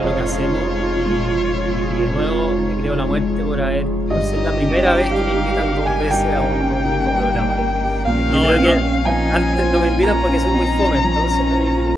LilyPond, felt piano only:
\new Staff \with { instrumentName = "Felt piano" } { \time 4/4 \key des \lydian \tempo 4 = 61 << { des''2.~ des''8 r8 | ees''8. g''16 f''8. aes''16 g''2 | f''4 aes''4 bes''2 | } \\ { <f, aes'>16 f'16 ees'16 f'16 aes16 f'16 des''16 aes'16 f,16 f'16 ees'16 f'16 aes16 f'16 des''16 aes'16 | g,16 ees'16 des'16 ees'16 g16 ees'16 bes'16 g'16 g,16 ees'16 des'16 ees'16 g16 ees'16 bes'16 g'16 | bes,16 des'16 c'16 des'16 f16 des'16 c''16 f'16 bes16 des'16 c'16 des'16 f16 des'16 c''16 f'16 | } >> }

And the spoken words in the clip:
lo que hacemos y, y, de nuevo me creo la muerte por haber, por ser la primera vez que me invitan dos veces a un, a un mismo programa. Eh, no, creo que antes no me invitan porque soy muy fome, entonces no me